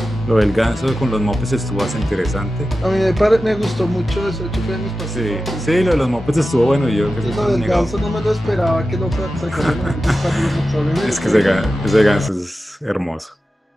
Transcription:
Already playing: fingered electric bass A1, distorted electric guitar A2
0.41 fingered electric bass B1, distorted electric guitar B2, kick, ride
0.64 fingered electric bass E2, distorted electric guitar E3, kick
0.87 fingered electric bass A1, distorted electric guitar A2, ride
1.32 fingered electric bass B1, distorted electric guitar B2, kick, ride
1.78 fingered electric bass D2, distorted electric guitar D3, snare, ride
2.02 fingered electric bass E2, distorted electric guitar E3, kick, snare
2.25 fingered electric bass B1, distorted electric guitar B2, kick, ride
2.71 fingered electric bass A1, distorted electric guitar A2, kick, ride
3.16 fingered electric bass B1, distorted electric guitar B2, kick, ride
3.61 fingered electric bass A1, distorted electric guitar A2, snare, ride
4.07 fingered electric bass E2, distorted electric guitar E3, kick, ride
4.30 fingered electric bass A1, distorted electric guitar A2
4.53 fingered electric bass A1, distorted electric guitar A2, kick, ride
4.99 ride
5.46 snare, ride
5.91 fingered electric bass B1, distorted electric guitar B2, kick, ride
6.36 fingered electric bass E2, distorted electric guitar E3, high tom
6.60 high tom
7.04 fingered electric bass A1, distorted electric guitar A2, high tom
7.31 snare
7.74 fingered electric bass B1, distorted electric guitar B2, kick
7.96 fingered electric bass E2, distorted electric guitar E3, kick
8.18 fingered electric bass A1, distorted electric guitar A2
8.44 mid tom
8.65 fingered electric bass B1, distorted electric guitar B2, mid tom
9.11 fingered electric bass D2, distorted electric guitar D3, kick
9.33 fingered electric bass E2, distorted electric guitar E3, floor tom
9.57 fingered electric bass B1, distorted electric guitar B2, snare
9.81 floor tom
10.03 fingered electric bass C#1, distorted electric guitar C#2, kick, crash
10.49 snare, crash
10.94 fingered electric bass E1, distorted electric guitar E2, snare, crash
11.41 crash
11.63 fingered electric bass C#1, distorted electric guitar C#2, kick
11.87 crash

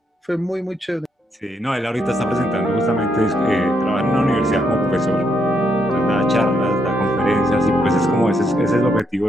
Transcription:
1.98 bass trombone D#2, trombone G3, french horn A#3, trumpet G4, cornet D#5
2.32 trombone F3
2.65 trombone D#3, trumpet A#4, cornet F5
2.97 french horn D#4, trumpet G#4
3.31 trombone G3, french horn C4, trumpet G4, cornet D#5
3.64 cornet C5
3.96 bass trombone D2, french horn A#3, trumpet G4, cornet D5
4.29 trumpet F4
4.60 bass trombone C2, trombone G3, french horn C4, trumpet D#4, cornet D#5
4.93 trombone F3
5.24 trombone D#3, trumpet G4, cornet D#5
5.57 trombone G3, french horn A#3
5.89 trombone F3, french horn C4, trumpet D#4, cornet C5
6.21 trombone D#3
6.53 trombone D#3, trumpet F4
6.86 trumpet G4
7.17 bass trombone F1, french horn C4, trumpet G#4, cornet C5
7.51 trumpet G#4
7.82 bass trombone G1, trombone F3, trumpet G4, cornet A#4
8.14 trombone G3, french horn F4
8.46 bass trombone G#1, trombone F3, french horn D4, trumpet F4, cornet C5
8.80 trombone F3

